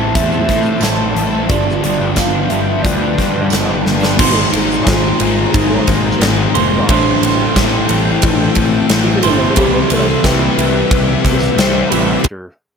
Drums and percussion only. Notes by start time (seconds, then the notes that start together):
0.15 kick, closed hi-hat
0.49 kick, snare, closed hi-hat
0.81 snare, closed hi-hat, tambourine
1.16 closed hi-hat
1.49 kick, closed hi-hat
1.84 closed hi-hat
2.16 kick, snare, closed hi-hat, tambourine
2.50 closed hi-hat
2.85 kick, closed hi-hat
3.18 kick, snare, closed hi-hat
3.50 snare, closed hi-hat, tambourine
3.86 snare
4.03 snare
4.19 kick, crash
4.53 ride
4.87 kick, snare, ride
5.20 ride
5.54 kick, ride
5.87 kick, snare, ride
6.21 snare, ride
6.55 ride
6.89 kick, ride
7.23 ride
7.56 kick, snare, ride
7.89 ride
8.22 kick, ride
8.55 kick, ride
8.89 snare, ride
9.23 ride
9.56 kick, ride
9.90 ride
10.24 kick, snare, ride
10.59 ride
10.91 kick, ride
11.25 kick, snare, ride
11.58 snare, ride
11.92 ride
12.24 kick, ride